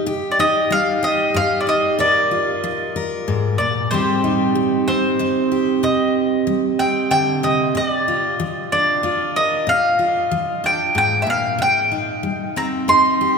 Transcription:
0.06 steel-string acoustic guitar C3 G4
0.32 mandolin D5
0.39 steel-string acoustic guitar D#4, mandolin D#5
0.70 steel-string acoustic guitar G3, mandolin F5
1.03 steel-string acoustic guitar G4, mandolin D#5
1.34 steel-string acoustic guitar G2, mandolin F5
1.60 mandolin D5
1.67 steel-string acoustic guitar D#4, mandolin D#5
1.99 steel-string acoustic guitar A#2 A#4, mandolin D5
2.31 steel-string acoustic guitar F4
2.64 steel-string acoustic guitar F3
2.96 steel-string acoustic guitar A#4
3.28 steel-string acoustic guitar G#2
3.58 steel-string acoustic guitar A#2, mandolin D5
3.91 steel-string acoustic guitar C3 G3 C4 D#4 G4, mandolin C5
4.24 steel-string acoustic guitar D#4
4.55 steel-string acoustic guitar G3
4.88 steel-string acoustic guitar C4, mandolin C5
5.19 steel-string acoustic guitar G2 D#4
5.52 steel-string acoustic guitar G4
5.83 steel-string acoustic guitar C3, mandolin D#5
6.47 steel-string acoustic guitar G3
6.79 steel-string acoustic guitar C4, mandolin G5
7.11 steel-string acoustic guitar D3, mandolin G5
7.43 steel-string acoustic guitar C3, mandolin D#5
7.75 steel-string acoustic guitar A#2, mandolin D#5
7.88 mandolin D5
8.08 steel-string acoustic guitar F4
8.40 steel-string acoustic guitar F3
8.72 steel-string acoustic guitar D4, mandolin D5
9.03 steel-string acoustic guitar A#2 F4
9.36 steel-string acoustic guitar A#4, mandolin D#5
9.67 steel-string acoustic guitar A#2, mandolin F5
9.99 steel-string acoustic guitar F4
10.31 steel-string acoustic guitar F3
10.64 steel-string acoustic guitar D4, mandolin G5
10.95 steel-string acoustic guitar G#2, mandolin G5
11.22 mandolin E5
11.27 steel-string acoustic guitar A#2, mandolin F5
11.58 steel-string acoustic guitar C3, mandolin G5
11.92 steel-string acoustic guitar D#4
12.23 steel-string acoustic guitar G3
12.56 steel-string acoustic guitar C4, mandolin A#5
12.88 steel-string acoustic guitar G2 D#4, mandolin C6
13.21 steel-string acoustic guitar G4

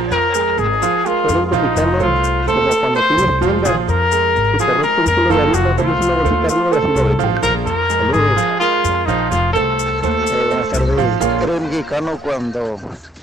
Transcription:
Already playing: grand piano F3 F4 F5
0.11 upright bass F2, trumpet A#4, maracas
0.34 grand piano G#3 G#4 A#4, maracas
0.57 upright bass G#1, trumpet G#4, maracas
0.82 grand piano F3 F4 F5, maracas
1.06 grand piano G#3 G#4 A#4, trumpet F4, maracas
1.28 upright bass F2, maracas
1.46 trumpet F4
1.52 upright bass A#1, grand piano F3 F4 F5, trumpet D#4, maracas
1.76 upright bass F1, maracas
1.99 upright bass C2, grand piano A3 A4 C5, trumpet F4, maracas
2.24 maracas
2.46 upright bass D#2, grand piano A3 A4 C5, trumpet A4, maracas
2.71 maracas
2.94 grand piano A3 A4 C5, trumpet C5, maracas
3.17 upright bass C2, maracas
3.41 upright bass F1, grand piano F3 F4 F5, maracas
3.65 upright bass A#1, grand piano F3 F4 F5, trumpet G#4, maracas
3.88 upright bass F2, trumpet A#4, maracas
4.12 grand piano G#3 G#4 A#4, maracas
4.36 upright bass G#1, maracas
4.59 grand piano F3 F4 F5, trumpet G#4, maracas
4.83 grand piano G#3 G#4 A#4, trumpet A#4, maracas
5.06 upright bass F2, trumpet A#4, maracas
5.29 upright bass F#1, grand piano F3 F4 F5, trumpet A4, maracas
5.53 upright bass F1, trumpet F#4, maracas
5.77 upright bass C2, grand piano A3 A4 C5, trumpet F4, maracas
6.02 maracas
6.24 upright bass D#2, grand piano A3 A4 C5, maracas
6.49 trumpet F4, maracas
6.72 grand piano A3 A4 C5, trumpet A4, maracas
6.95 upright bass C2, maracas
7.19 upright bass A1, grand piano F3 F4 F5, maracas
7.42 upright bass A#1, grand piano F3 F4 F5, trumpet A#4, maracas
7.66 upright bass F2, trumpet A#4, maracas
7.90 grand piano G#3 G#4 A#4, maracas
8.13 upright bass G#1, trumpet G#4, maracas
8.36 grand piano F3 F4 F5, maracas
8.60 grand piano G#3 G#4 A#4, trumpet F4, maracas
8.84 upright bass F2, maracas
9.06 upright bass A#1, grand piano F3 F4 F5, trumpet D#4, maracas
9.31 upright bass F1, trumpet F4, maracas
9.53 upright bass C2, grand piano A3 A4 C5, trumpet A4, maracas
9.79 maracas
10.02 upright bass D#2, grand piano A3 A4 C5, trumpet A4, maracas
10.27 maracas
10.50 grand piano A3 A4 C5, maracas
10.73 upright bass C2, maracas
10.97 upright bass A1, grand piano F3 F4 F5, maracas
11.20 upright bass A#1, grand piano A#3 F4 G#4 A#4 C#5 F5, trumpet F4, maracas

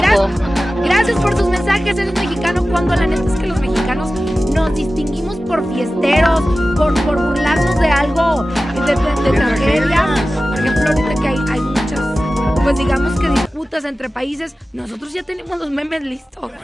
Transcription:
Already playing: tine electric piano F3 A#3 C#4 F4
0.07 808-style bass A#1, kick
0.16 closed hi-hat
0.36 808-style bass A#1, kick, closed hi-hat
0.46 tine electric piano F3 A#3 C#4 F4
0.56 snare, clap, closed hi-hat
0.76 808-style bass B1, tine electric piano F3 A#3 C#4 F4
0.96 808-style bass A#1, closed hi-hat
1.07 snare
1.15 808-style bass A#2, tine electric piano F3 A#3 C#4 F4, kick, closed hi-hat, open hi-hat
1.22 closed hi-hat
1.27 closed hi-hat
1.32 closed hi-hat
1.36 808-style bass A#1, kick, closed hi-hat
1.56 closed hi-hat
1.76 closed hi-hat
1.96 closed hi-hat
2.16 snare, clap, closed hi-hat
2.36 tine electric piano F3 A#3 C#4 G#4, closed hi-hat
2.47 closed hi-hat
2.56 808-style bass A#1, kick, closed hi-hat
2.76 tine electric piano F3 A#3 C#4 F4, closed hi-hat
2.87 808-style bass F2, kick
2.95 808-style bass D#1, tine electric piano F#3 A#3 D#4 F#4, kick, closed hi-hat
3.16 closed hi-hat
3.27 808-style bass D#1, kick
3.36 closed hi-hat
3.56 808-style bass D#1, kick, closed hi-hat
3.66 tine electric piano F#3 A#3 D#4 F#4
3.76 snare, clap, closed hi-hat
3.96 tine electric piano F#3 A#3 D#4 F#4
4.16 808-style bass D#2, closed hi-hat
4.27 808-style bass D#1, snare
4.36 808-style bass D#1, tine electric piano F#3 A#3 D#4 G#4, kick, closed hi-hat, open hi-hat
4.42 closed hi-hat
4.47 closed hi-hat
4.52 closed hi-hat
4.56 808-style bass D#1, kick, closed hi-hat, swell
4.67 cross-stick
4.76 closed hi-hat
4.96 closed hi-hat
5.07 closed hi-hat
5.16 open hi-hat
5.56 tine electric piano F#3 A#3 D#4 F#4
5.96 tine electric piano F#3 A#3 D#4 F4
6.15 808-style bass A#1, tine electric piano F3 A#3 C#4 F4, flute A#5, kick, closed hi-hat, impact
6.36 flute C#6, closed hi-hat
6.47 808-style bass A#1, kick
6.56 flute F6, closed hi-hat
6.76 808-style bass A#1, flute D#6, kick, closed hi-hat
6.86 tine electric piano F3 A#3 C#4 D#4
6.96 snare, clap, closed hi-hat
7.15 808-style bass B1, tine electric piano F3 A#3 C#4 F4, flute F6
7.36 808-style bass A#1, flute A#6, closed hi-hat
7.47 snare
7.56 808-style bass A#2, tine electric piano F3 A#3 C#4 F4, kick, closed hi-hat, open hi-hat
7.62 closed hi-hat
7.67 closed hi-hat
7.72 closed hi-hat
7.76 808-style bass A#1, flute A#5, kick, closed hi-hat
7.96 flute C#6, closed hi-hat
8.16 flute F6, closed hi-hat
8.36 flute D#6, closed hi-hat
8.56 snare, clap, closed hi-hat
8.76 tine electric piano F3 A#3 C#4 F4, flute F6, closed hi-hat
8.87 closed hi-hat
8.96 808-style bass A#1, flute C#6, kick, closed hi-hat
9.16 tine electric piano F3 A#3 C#4 G#4, closed hi-hat
9.27 808-style bass F2, kick
9.36 808-style bass G#1, tine electric piano D#3 G#3 B3 D#4, flute G#6, kick, closed hi-hat
9.56 flute C#6, closed hi-hat
9.67 808-style bass G#1, kick
9.76 flute F6, closed hi-hat
9.96 808-style bass G#1, flute D#6, kick, closed hi-hat
10.06 tine electric piano D#3 G#3 B3 F#4
10.16 snare, clap, closed hi-hat
10.36 tine electric piano D#3 G#3 B3 D#4, flute F6
10.56 808-style bass G#2, flute G#6, closed hi-hat
10.67 808-style bass G#1, snare
10.76 808-style bass G#1, tine electric piano D#3 G#3 B3 D#4, kick, closed hi-hat, open hi-hat
10.82 closed hi-hat
10.87 closed hi-hat
10.92 closed hi-hat
10.96 808-style bass G#1, flute B5, kick, closed hi-hat
11.07 cross-stick
11.16 flute C#6, closed hi-hat
11.36 flute F6, closed hi-hat
11.47 closed hi-hat
11.56 flute D#6, open hi-hat
11.76 snare, clap, closed hi-hat
11.96 tine electric piano D#3 G#3 B3 D#4, flute F6, cross-stick, closed hi-hat
12.16 808-style bass G#1, flute C#6, kick, closed hi-hat
12.36 tine electric piano D#3 G#3 B3 D#4, closed hi-hat
12.47 808-style bass G#1, kick
12.56 808-style bass A#1, tine electric piano F3 A#3 C#4 F4, flute A#5, kick, closed hi-hat
12.76 flute C#6, closed hi-hat
12.87 808-style bass A#1, kick
12.96 flute F6, closed hi-hat
13.16 808-style bass A#1, flute D#6, kick, closed hi-hat
13.26 tine electric piano F3 A#3 C#4 F4
13.36 snare, clap, closed hi-hat

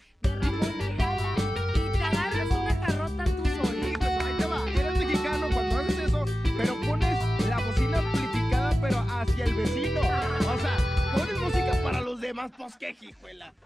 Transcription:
0.24 fingered electric bass G1, clean electric guitar G4, kick, closed hi-hat
0.43 lead electric guitar E4, kick, closed hi-hat
0.53 clean electric guitar A4
0.62 clean electric guitar A#4, snare, closed hi-hat
0.80 fingered electric bass G1, lead electric guitar G4, closed hi-hat
0.99 fingered electric bass G1, clean electric guitar F#4, lead electric guitar G4, kick, closed hi-hat
1.18 fingered electric bass G1, clean electric guitar E4, closed hi-hat
1.37 fingered electric bass G1, clean electric guitar G4, lead electric guitar A4, snare, closed hi-hat
1.56 fingered electric bass F#1, lead electric guitar A#4, closed hi-hat
1.75 fingered electric bass G1, clean electric guitar G4, lead electric guitar A4, kick, closed hi-hat
1.93 lead electric guitar G4, kick, closed hi-hat
2.03 clean electric guitar A4
2.13 clean electric guitar A#4, snare, closed hi-hat
2.31 fingered electric bass G1, lead electric guitar E4, snare, closed hi-hat
2.50 fingered electric bass G1, clean electric guitar F#4, kick, closed hi-hat
2.69 fingered electric bass G1, clean electric guitar E4, kick, closed hi-hat
2.88 fingered electric bass G1, clean electric guitar G4, snare, closed hi-hat
3.07 fingered electric bass C#2, closed hi-hat
3.26 fingered electric bass D2, clean electric guitar F#4, kick, closed hi-hat
3.45 lead electric guitar D4, kick, closed hi-hat
3.54 clean electric guitar G4
3.63 clean electric guitar A4, snare, closed hi-hat
3.82 fingered electric bass D2, lead electric guitar F#4, closed hi-hat
4.01 fingered electric bass D2, clean electric guitar F#4, lead electric guitar F#4, kick, closed hi-hat
4.19 fingered electric bass D2, clean electric guitar E4, closed hi-hat
4.38 fingered electric bass D2, clean electric guitar F#4, lead electric guitar A4, snare, closed hi-hat
4.57 fingered electric bass C#2, closed hi-hat
4.67 lead electric guitar G4
4.75 fingered electric bass D2, lead electric guitar F#4, clean electric guitar F#4, kick, closed hi-hat
4.95 kick, closed hi-hat
5.05 clean electric guitar G4
5.14 clean electric guitar A4, snare, closed hi-hat
5.32 fingered electric bass D2, snare, closed hi-hat
5.51 fingered electric bass D2, lead electric guitar F#4, clean electric guitar F#4, kick, closed hi-hat
5.70 fingered electric bass D2, clean electric guitar E4, kick, closed hi-hat
5.89 fingered electric bass D2, clean electric guitar G4, snare, closed hi-hat
6.08 fingered electric bass A1, kick, closed hi-hat
6.27 clean electric guitar G4, closed hi-hat
6.45 lead electric guitar E4, kick, closed hi-hat
6.55 clean electric guitar A4
6.64 clean electric guitar A4, snare, closed hi-hat
6.83 fingered electric bass A1, lead electric guitar G4, closed hi-hat
7.01 fingered electric bass A1, clean electric guitar F#4, lead electric guitar G4, kick, closed hi-hat
7.20 fingered electric bass A1, clean electric guitar E4, closed hi-hat
7.39 fingered electric bass A1, clean electric guitar G4, lead electric guitar A4, snare, closed hi-hat
7.58 fingered electric bass G1, lead electric guitar B4, closed hi-hat
7.77 fingered electric bass A1, clean electric guitar G4, lead electric guitar A4, kick, closed hi-hat
7.95 lead electric guitar G4, kick, closed hi-hat
8.05 clean electric guitar A4
8.14 clean electric guitar A4, snare, closed hi-hat
8.33 fingered electric bass A1, lead electric guitar E4, closed hi-hat
8.52 fingered electric bass A1, clean electric guitar F#4, kick, closed hi-hat
8.71 fingered electric bass A1, clean electric guitar E4, kick, closed hi-hat
8.90 fingered electric bass A1, clean electric guitar G4, snare, closed hi-hat
9.09 fingered electric bass F#1, closed hi-hat
9.27 fingered electric bass E1, clean electric guitar G4, kick, closed hi-hat
9.46 lead electric guitar E4, kick, closed hi-hat
9.56 clean electric guitar A4
9.65 clean electric guitar B4, snare, closed hi-hat
9.84 fingered electric bass E1, lead electric guitar G4, closed hi-hat
10.03 fingered electric bass E1, clean electric guitar F#4, lead electric guitar G4, kick, closed hi-hat
10.22 fingered electric bass E1, clean electric guitar E4, lead electric guitar A4, closed hi-hat
10.40 fingered electric bass E1, clean electric guitar G4, snare, closed hi-hat
10.59 fingered electric bass F#1, lead electric guitar B4, closed hi-hat
10.78 fingered electric bass E1, clean electric guitar G4, kick, closed hi-hat
10.97 kick, closed hi-hat
11.07 clean electric guitar A4
11.16 clean electric guitar B4, snare, closed hi-hat
11.35 fingered electric bass E1, closed hi-hat
11.46 lead electric guitar A4
11.53 fingered electric bass E1, clean electric guitar F#4, kick, closed hi-hat
11.72 fingered electric bass E1, clean electric guitar E4, kick, closed hi-hat
11.91 fingered electric bass E1, clean electric guitar G4, snare

